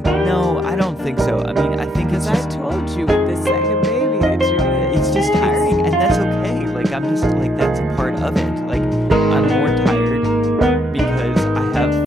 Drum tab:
CC |----------------|----------------|----------------|x---------------|
HH |xxxxx-xxxxxxx-xx|x-xxx-xxx-xxxxxx|x-xxxxxxx-xxx-xx|-xxxxxxxx-xxxxxx|
SD |----o-------o---|----o-------o---|----o-------o---|-o--o-------o---|
BD |o-----o---o-----|o-----o-o-o---o-|o-----o---o---o-|o-------o-o-----|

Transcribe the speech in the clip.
No, I don't think so. I mean, I think Because I told you with this second baby that you're gonna. it's just tiring, and that's okay. Like, I'm just like that's a part of it. Like, I'm more tired because I have.